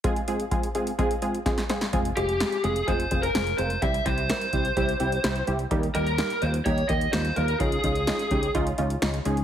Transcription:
<<
  \new Staff \with { instrumentName = "Lead electric guitar" } { \time 4/4 \key f \minor \tempo 4 = 127 r1 | r8 g'4 aes'8 c''8. bes'8. c''8 | e''8 c''2. r8 | r8 bes'4 c''8 des''8 ees''8 c''8 bes'8 |
aes'2 r2 | }
  \new Staff \with { instrumentName = "Analog polysynth" } { \time 4/4 \key f \minor <aes c' f' aes'>8 <aes c' f' aes'>8 <aes c' f' aes'>8 <aes c' f' aes'>8 <aes c' f' aes'>8 <aes c' f' aes'>8 <aes c' f' aes'>8 <aes c' f' aes'>8 | <aes c' f' aes'>8 <aes c' f' aes'>8 <aes c' f' aes'>8 <aes c' f' aes'>8 <aes c' f' aes'>8 <aes c' f' aes'>8 <aes c' f' aes'>8 <aes c' f' bes'>8 | <g c' e' g'>8 <g c' e' g'>8 <g c' e' bes'>8 <g c' e' g'>8 <g c' e' g'>8 <g c' e' g'>8 <g c' e' g'>8 <g c' e' g'>8 | <g bes ees' g'>8 <g bes ees' g'>8 <g bes ees' g'>8 <g bes ees' f'>8 <g bes ees' g'>8 <g bes ees' g'>8 <g bes ees' f'>8 <g bes ees' f'>8 |
<aes des' ees' f'>8 <aes des' ees' f'>8 <aes des' ees' f'>8 <aes des' ees' g'>8 <aes des' ees' f'>8 <aes des' ees' f'>8 <aes des' ees' f'>8 <aes des' ees' aes'>8 | }
  \new Staff \with { instrumentName = "Fretless electric bass" } { \clef bass \time 4/4 \key f \minor r1 | f,,8 f,,8. r16 f,,8 f,,8 f,,8 f,,8 f,,8 | c,8 c,8. r16 c,8 c,8 c,8 c,8 c,8 | ees,8 ees,8. r16 ees,8 ees,8 ees,8 ees,8 ees,8 |
des,8 des,8. r16 des,8 des,8 des,8 des,8 des,8 | }
  \new DrumStaff \with { instrumentName = "Drums" } \drummode { \time 4/4 <hh bd>16 hh16 hh16 hh16 <hh bd>16 hh16 hh16 hh16 <hh bd>16 hh16 hh16 hh16 <hh bd sn>16 <hh sn>16 <hh sn>16 <hh sn>16 | <hh bd>16 hh16 hh16 hh16 <hh sn>16 hh16 hh16 hh16 <hh bd>16 hh16 <hh bd>16 hh16 <hh sn>16 hh16 hh16 hh16 | <hh bd>16 hh16 <hh bd>16 hh16 <hh sn>16 hh16 <hh bd>16 hh16 <hh bd>16 hh16 hh16 hh16 <hh sn>16 hh16 hh16 hh16 | <hh bd>16 hh16 hh16 hh16 <hh sn>16 hh16 hh16 hh16 <hh bd>16 hh16 <hh bd>16 hh16 <hh sn>16 hh16 hh16 hh16 |
<hh bd>16 hh16 <hh bd>16 hh16 <hh sn>16 hh16 <hh bd>16 hh16 <hh bd>16 hh16 hh16 hh16 <hh sn>16 hh16 hh16 hh16 | }
>>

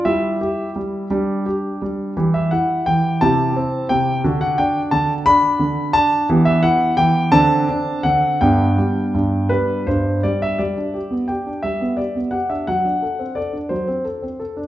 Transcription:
<<
  \new Staff \with { instrumentName = "Grand piano" } { \time 6/8 \key g \mixolydian \tempo 4. = 58 << { e''4. r4. | \key g \major r16 e''16 fis''8 g''8 a''4 g''8 | r16 fis''16 g''8 a''8 b''4 a''8 | r16 e''16 fis''8 g''8 a''4 fis''8 |
g''4. b'8 c''8 d''16 e''16 | d''4 g''8 e''8 d''8 fis''16 e''16 | fis''4 d''8 c''8 r4 | } \\ { <e' g'>4. <d' g'>4. | <e' g'>4. <e' g'>4. | <d' fis'>2. | <b g'>4. <c' d'>4. |
<b d'>2. | r2. | r2. | } >> }
  \new Staff \with { instrumentName = "Grand piano" } { \time 6/8 \key g \mixolydian g8 g'8 g8 g8 g'8 g8 | \key g \major e8 e'8 e8 c8 c'8 c8 | d8 d'8 d8 d'8 d8 d'8 | e8 e'8 e8 d8 d'8 d8 |
g,8 g8 g,8 g8 g,8 g8 | g16 d'16 g'16 b16 g'16 d'16 g16 b16 g'16 b16 g'16 d'16 | fis16 d'16 a'16 c'16 a'16 d'16 fis16 c'16 a'16 c'16 a'16 d'16 | }
>>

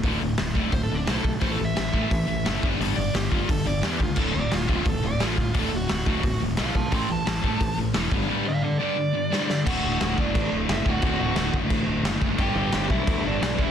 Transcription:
<<
  \new Staff \with { instrumentName = "Overdriven electric guitar" } { \time 4/4 \key d \major \tempo 4 = 175 r2 \tuplet 3/2 { c''8 a'8 d'8 c''8 a'8 r8 } | \tuplet 3/2 { c''8 a'8 e''8~ } e''2~ e''8 r8 | r8 d''8 g'8 f'8 a'8 d''8 g'8 f'8 | a'8 d''8 f'8 f'8 a'8 d''8 f'8 f'8 |
a'8 fis'2 r8 <c'' f''>8 <f'' a''>8 | <g'' c'''>8 a''2 r4. | r8 <d'' f''>8 <a' d''>8 d''2~ d''8 | <fis' fis''>4. <d' d''>4 r8 <e' e''>8 <fis' fis''>8~ |
<fis' fis''>4. r2 r8 | <g' g''>4. <e' e''>4 <d' d''>8 <d' d''>8 <e' e''>8 | }
  \new Staff \with { instrumentName = "Distorted electric guitar" } { \clef bass \time 4/4 \key d \major <d, a, d>8 <d, a,>8 <d, a,>8 <d, a, d>8 <d, a,>8 <d, a,>8 <d, a, d>8 <d, a,>8 | <a, e a>8 <a, e>8 <a, e>8 <a, e a>8 <a, e>8 <a, e>8 <a, e a>8 <g, d g>8 | <g, d g>8 <g, d>8 <g, d>8 <g, d g>8 <g, d>8 <g, d>8 <g, d g>8 <g, d>8 | <d, a, d>8 <d, a,>8 <d, a,>8 <d, a, d>8 <d, a,>8 <d, a,>8 <d, a, d>8 <d, a,>8 |
<d, a, d>8 <d, a,>8 <d, a,>8 <d, a, d>8 <d, a,>8 <d, a,>8 <d, a, d>8 <d, a,>8 | <a, e a>8 <a, e>8 <a, e>8 <a, e a>8 <a, e>8 <a, e>8 <a, e a>8 <g, d g>8 | <g, d g>8 <g, d>8 <g, d>8 <g, d g>8 <g, d>8 <g, d>8 <g, d g>8 <g, d>8 | <d, a, d a fis'>1 |
<d, a, d a fis'>1 | <g, d g b d' g'>1 | }
  \new Staff \with { instrumentName = "Distorted electric guitar" } { \clef bass \time 4/4 \key d \major <d, a, d>8 <d, a,>8 <d, a,>8 <d, a, d>8 <d, a,>8 <d, a,>8 <d, a, d>8 <d, a,>8 | <a, e a>8 <a, e>8 <a, e>8 <a, e a>8 <a, e>8 <a, e>8 <a, e a>8 <g, d g>8 | <g, d g>8 <g, d>8 <g, d>8 <g, d g>8 <g, d>8 <g, d>8 <g, d g>8 <g, d>8 | <d, a, d>8 <d, a,>8 <d, a,>8 <d, a, d>8 <d, a,>8 <d, a,>8 <d, a, d>8 <d, a,>8 |
<d, a, d>8 <d, a,>8 <d, a,>8 <d, a, d>8 <d, a,>8 <d, a,>8 <d, a, d>8 <d, a,>8 | <a, e a>8 <a, e>8 <a, e>8 <a, e a>8 <a, e>8 <a, e>8 <a, e a>8 <g, d g>8 | <g, d g>8 <g, d>8 <g, d>8 <g, d g>8 <g, d>8 <g, d>8 <g, d g>8 <g, d>8 | <d, a, d>2.~ <d, a, d>8 <d, a, d>8 |
<d, a, d>2.~ <d, a, d>8 <d, a, d>8 | <g, d g>2.~ <g, d g>8 <g, d g>8 | }
  \new Staff \with { instrumentName = "Fretless electric bass" } { \clef bass \time 4/4 \key d \major d,,8 d,,8 d,,8 d,,8 d,,8 d,,8 b,,8 b,,8 | a,,8 a,,8 a,,8 a,,8 a,,8 a,,8 fis,,8 g,,8 | g,,8 g,,8 g,,8 g,,8 g,,8 g,,8 e,8 cis,8 | d,,8 d,,8 d,,8 d,,8 d,,8 d,,8 a,,8 d,,8 |
d,,8 d,,8 d,,8 d,,8 d,,8 d,,8 b,,8 b,,8 | a,,8 a,,8 a,,8 a,,8 a,,8 a,,8 e,,8 g,,8 | r1 | d,,8 d,,8 d,,8 fis,,8 a,,8 d,,8 fis,,8 d,,8 |
d,,8 d,,8 d,,8 fis,,8 a,,8 d,,8 fis,,8 fis,,8 | g,,8 g,,8 g,,8 b,,8 d,8 g,,8 b,,8 ees,,8 | }
  \new DrumStaff \with { instrumentName = "Drums" } \drummode { \time 4/4 <hho bd>4 <hho sn>8 bd8 <hho bd>4 <hho sn>8 bd8 | <hho bd>4 <hho sn>8 bd8 <hho bd>4 <hho sn>8 bd8 | hho4 <hho sn>8 bd8 <hho bd>4 <hho sn>8 bd8 | <cymc bd>4 <hho sn>8 bd8 <hho bd>4 <hho sn>8 bd8 |
<hho bd>4 <hho sn>8 bd8 <hho bd>4 <hho sn>8 bd8 | <hho bd>4 <hho sn>8 bd8 <hho bd>4 <hho sn>8 bd8 | r4 r4 r4 sn8 sn8 | <cymc bd>4 <cymc sn>8 bd8 <cymc bd>4 <cymc sn>8 bd8 |
<cymc bd>4 <cymc sn>8 bd8 <cymc bd>4 <cymc sn>8 bd8 | <cymc bd>4 <cymc sn>8 bd8 <cymc bd>4 <cymc sn>8 bd8 | }
>>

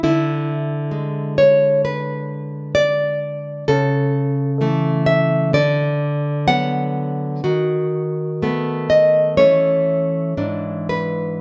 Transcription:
\new Staff \with { instrumentName = "Nylon-string guitar" } { \time 4/4 \key a \major \tempo 4 = 64 << { e'4. cis''8 b'4 d''4 | a'4. e''8 d''4 fis''4 | fis'4. dis''8 cis''4. b'8 | } \\ { d4 gis2. | cis4 <e a>4 d4 <fis b>4 | dis4 <a b>4 <e a cis'>4 <gis, e d'>4 | } >> }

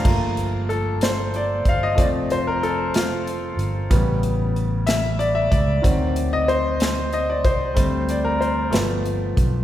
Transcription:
<<
  \new Staff \with { instrumentName = "Grand piano" } { \time 6/8 \key g \minor \tempo 4. = 62 f''16 r8. a'8 c''8 d''8 f''16 ees''16 | d''8 c''16 bes'16 a'8 f'8 r4 | r4. e''8 d''16 e''16 d''8~ | d''8. ees''16 c''4 ees''16 d''16 c''8~ |
c''8 d''16 bes'16 c''8 r4. | }
  \new Staff \with { instrumentName = "Grand piano" } { \time 6/8 \key g \minor <f a bes>2. | <f a c'>4. r4. | <cis g b>8 r2 r8 | <ees fis c'>4. r4. |
<g a c'>4. <f a b>4. | }
  \new Staff \with { instrumentName = "Fingered electric bass" } { \clef bass \time 6/8 \key g \minor g,,2~ g,,8 g,,8 | f,,2~ f,,8 g,,8 | a,,2~ a,,8 cis,8 | d,2~ d,8 c,8 |
d,4. g,,4 b,,8 | }
  \new DrumStaff \with { instrumentName = "Drums" } \drummode { \time 6/8 <cymc bd>8 hh8 hh8 <hh sn>8 hh8 <hh bd>8 | <hh bd>8 hh8 hh8 <hh sn>8 hh8 hh8 | <hh bd>8 hh8 hh8 <hh sn>8 hh8 <hh bd>8 | <hh bd>8 hh8 hh8 <hh sn>8 hh8 <hh bd>8 |
<hh bd>8 hh8 hh8 <hh sn>8 hh8 <hh bd>8 | }
>>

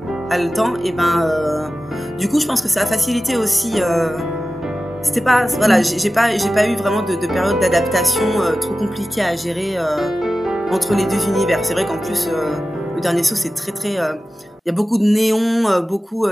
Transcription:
<<
  \new Staff \with { instrumentName = "Grand piano" } { \time 4/4 \key f \lydian \tempo 4 = 66 <g c' e' g'>8 <f f'>8 <e a e'>8. <d d'>16 <f a c' f'>4 <e e'>8 <g g'>8 | <f b d' f'>8 <e e'>8 <d b d'>8. <b, b>16 <d f b d'>4 <g g'>8 <b b'>8 | <a c' d' a'>16 <b b'>16 <c' c''>16 <b b'>16 <a c' a'>2 f'16 <a a'>16 <g g'>16 <f f'>16 | <g c' e' g'>16 <a a'>16 <b b'>16 <a a'>16 <g g'>16 <f f'>16 e'16 <d d'>16 <c e g c'>4. r8 | }
  \new Staff \with { instrumentName = "Grand piano" } { \clef bass \time 4/4 \key f \lydian <f,, f,>8 c8 f,8 c4. f,4 | <g,, g,>8 d8 g,8 d4. g,4 | <f,, f,>8 c8 f8 c4. f4 | <a,, a,>8 e4 e4. g4 | }
>>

